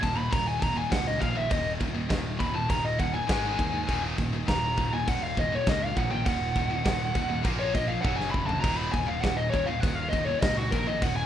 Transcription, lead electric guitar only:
0.03 0.18 A5 loud
0.18 0.32 B5 loud
0.33 0.47 A#5 medium
0.48 0.63 G#5 loud
0.63 0.77 A#5 loud
0.78 0.91 G#5 medium
0.91 1.06 F#5 medium
1.07 1.20 D#5 medium
1.20 1.35 F5 loud
1.37 1.51 E5 medium
1.51 1.69 D#5 medium
2.39 2.55 B5 loud
2.55 2.69 A5 medium
2.70 2.84 A#5 medium
2.84 2.99 D#5 medium
3.00 3.14 F#5 medium
3.14 3.99 G#5 medium
4.49 4.90 A#5 medium
4.94 5.07 G#5 loud
5.08 5.22 F#5 loud
5.23 5.37 F5 medium
5.39 5.53 D#5 loud
5.55 5.68 C#5 medium
5.69 5.85 D#5 loud
5.85 5.97 F5 medium
5.97 6.11 F#5 loud
6.11 6.25 G5 loud
6.26 7.41 F#5 medium
7.59 7.74 C#5 medium
7.75 7.90 D#5 medium
7.88 8.01 F5 medium
8.01 8.18 F#5 medium
8.16 8.30 G#5 medium
8.31 8.46 B5 loud
8.46 8.60 A5 medium
8.61 8.76 A#5 medium
8.77 8.92 B5 medium
8.92 9.08 G#5 loud
9.06 9.21 F5 medium
9.21 9.37 F#5 loud
9.37 9.50 D#5 loud
9.51 9.67 C#5 medium
9.66 9.80 F5 medium
9.80 9.95 F#5 loud
9.95 10.11 F5 loud
10.09 10.25 D#5 medium
10.25 10.41 C#5 medium
10.41 10.57 D#5 loud
10.57 10.72 F#4 medium
10.71 10.86 A#4 loud
10.87 11.02 D#5 medium
11.01 11.16 F#5 medium
11.16 11.26 G#5 loud

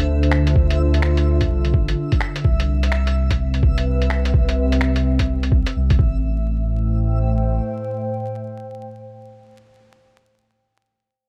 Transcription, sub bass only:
0.00 0.55 D2 medium
0.56 1.49 D2 loud
1.50 1.72 C2 medium
1.74 1.96 A1 medium
2.45 4.33 C2 loud
4.34 5.65 C2 medium
5.76 5.99 C2 medium
5.99 7.60 A1 medium

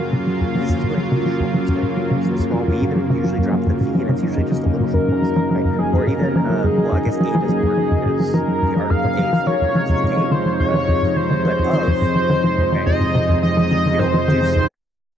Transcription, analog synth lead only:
4.94 5.80 A#4 loud
5.78 6.08 G#4 medium
6.07 6.65 A#4 loud
6.64 7.20 G#4 loud
7.20 8.35 G#4 loud
8.33 8.92 A#4 loud
8.90 9.48 F5 loud
9.47 10.33 C#5 loud
10.31 10.59 C5 loud
10.60 11.18 C#5 loud
11.16 11.72 C5 loud
11.73 12.82 C5 loud
12.86 13.39 D#5 loud
13.43 14.01 D#5 loud
13.99 14.69 C5 loud

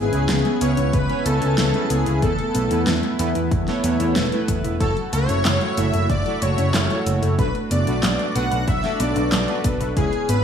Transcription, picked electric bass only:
0.13 0.26 C#2 medium
0.29 0.42 C#2 loud
0.61 0.74 C#2 loud
0.77 0.90 C#2 medium
0.93 1.06 C#2 loud
1.26 1.38 C#2 loud
1.42 1.55 C#2 medium
1.58 1.71 C#2 loud
1.90 2.03 C#2 loud
2.07 2.19 C#2 medium
2.22 2.35 E2 loud
2.55 2.68 B1 medium
2.71 2.84 E2 medium
2.87 3.00 E2 loud
3.19 3.32 E2 loud
3.35 3.48 E2 medium
3.51 3.64 E2 loud
3.84 3.97 E2 medium
4.00 4.13 E2 medium
4.16 4.29 E1 loud
4.48 4.61 E2 loud
4.64 4.77 E1 medium
4.80 4.93 F#1 loud
5.13 5.26 C#2 medium
5.29 5.42 F#1 medium
5.45 5.58 F#1 loud
5.77 5.90 F#1 loud
5.94 6.06 F#1 medium
6.10 6.22 F#1 loud
6.42 6.55 F#1 loud
6.58 6.71 F#1 medium
6.74 6.87 F#1 loud
7.06 7.19 F#1 medium
7.22 7.35 F#1 medium
7.39 7.51 B1 loud
7.71 7.84 F#1 medium
7.87 8.00 B1 medium
8.03 8.16 B1 loud
8.35 8.48 B1 loud
8.52 8.64 B1 medium
8.68 8.80 B1 loud
9.00 9.13 B1 loud
9.16 9.29 B1 medium
9.32 9.45 B1 loud
9.64 9.77 B1 loud
9.80 9.93 B1 medium
9.97 10.09 C#2 loud
10.29 10.42 G#1 loud

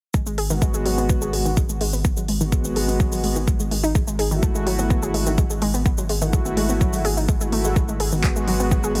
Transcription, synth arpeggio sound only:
0.14 0.20 G#3 medium
0.26 0.37 G#3 medium
0.38 0.48 G#4 medium
0.50 0.56 D#3 loud
0.62 0.71 G#3 loud
0.74 0.85 G#3 medium
0.86 0.91 F#3 loud
0.98 1.08 B3 medium
1.09 1.15 B3 medium
1.22 1.31 G#4 medium
1.33 1.43 G#3 medium
1.45 1.51 D#3 loud
1.57 1.63 G#3 medium
1.69 1.80 G#3 medium
1.81 1.93 G#3 loud
1.93 2.04 B3 medium
2.05 2.11 B3 medium
2.17 2.22 F#3 medium
2.29 2.38 G#3 medium
2.41 2.46 D#3 loud
2.52 2.58 G#3 medium
2.64 2.76 B3 medium
2.76 2.88 G#3 loud
2.88 2.99 B3 medium
3.00 3.10 F#3 loud
3.12 3.18 F#3 medium
3.24 3.33 G#3 medium
3.36 3.41 D#3 loud
3.47 3.53 G#3 medium
3.60 3.70 G#3 medium
3.71 3.77 G#3 medium
3.83 3.93 D#4 loud
3.95 4.01 G#3 medium
4.07 4.18 G#3 medium
4.19 4.29 G#4 medium
4.31 4.37 D#3 loud
4.43 4.52 A3 loud
4.55 4.66 G#3 medium
4.67 4.72 F#3 loud
4.79 4.89 B3 medium
4.90 4.96 B3 medium
5.03 5.12 G#4 medium
5.14 5.24 G#3 medium
5.26 5.32 D#3 loud
5.38 5.44 G#3 medium
5.50 5.61 G#3 medium
5.62 5.73 G#3 loud
5.74 5.84 B3 medium
5.86 5.91 B3 medium
5.98 6.03 F#3 medium
6.09 6.19 G#3 medium
6.22 6.27 D#3 loud
6.33 6.39 G#3 medium
6.45 6.56 B3 medium
6.57 6.69 G#3 loud
6.69 6.80 B3 medium
6.81 6.91 F#3 loud
6.93 6.99 F#3 medium
7.05 7.16 G#4 loud
7.17 7.26 D#4 medium
7.29 7.34 G#3 loud
7.41 7.52 G#3 medium
7.53 7.58 A3 loud
7.65 7.74 G#3 medium
7.76 7.82 G#3 medium
7.89 7.99 G#3 medium
8.00 8.10 G#4 medium
8.12 8.18 D#3 loud
8.24 8.33 G#3 loud
8.36 8.47 G#3 medium
8.48 8.53 F#3 loud
8.60 8.70 B3 medium
8.71 8.77 B3 medium
8.84 8.93 G#4 medium
8.95 9.00 G#3 medium

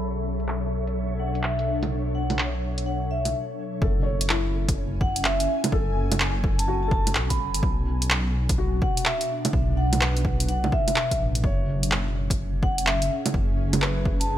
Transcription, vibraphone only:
1.20 1.42 F#5 medium
1.43 1.69 E5 medium
2.15 2.40 F#5 medium
2.86 3.09 F#5 medium
3.11 3.34 E5 medium
5.01 5.23 F#5 medium
5.25 5.50 E5 medium
6.59 6.80 A5 medium
6.83 6.88 A5 medium
6.91 7.01 A5 medium
7.30 7.69 B5 medium
8.82 9.04 F#5 medium
9.06 9.31 E5 medium
9.77 10.03 F#5 medium
10.49 10.71 F#5 medium
10.73 11.20 E5 medium
12.63 12.85 F#5 medium
12.86 13.12 E5 medium
14.20 14.38 A5 medium

